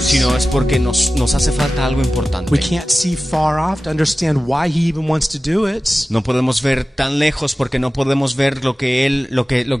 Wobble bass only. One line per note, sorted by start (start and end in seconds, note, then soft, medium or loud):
0.08 0.50 B1 medium
0.52 0.72 F#1 loud
0.73 1.40 B1 medium
1.39 1.92 F#1 loud
1.94 2.79 B1 medium
3.12 3.32 F#1 loud
3.34 3.54 B1 medium
3.56 3.98 B1 medium
3.99 4.19 F#1 medium
4.21 4.88 B1 medium
4.86 5.40 F#1 loud
5.42 6.27 B1 medium
6.60 6.80 F#1 loud
6.82 7.05 B1 medium
7.04 7.27 F#1 loud
7.25 7.57 B1 medium
7.59 7.68 E2 loud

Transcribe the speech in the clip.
sino es porque nos, nos hace falta algo importante. We can't see far off to understand why He even wants to do it. No podemos ver tan lejos porque no podemos ver lo que él lo que lo